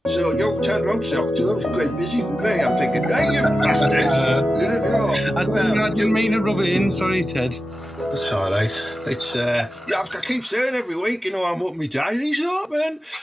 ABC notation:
X:1
M:3/4
L:1/8
Q:1/4=98
K:E
V:1 name="Upright piano"
c2 B2 c2 | d3 e f2 | e2 f2 e2 | c4 z2 |
z4 [GBe]2- | [GBe]6 |]
V:2 name="Upright piano" clef=bass
E,, B,, [E,B,G] E, [E,B,G] B,, | D,, D, [F,B,F] F, [F,B,F] D, | C,, G,, [E,B,G] E, [E,B,G] G,, | C,, C, [E,A,A] E, [E,A,A] C, |
[E,,B,,]6- | [E,,B,,]6 |]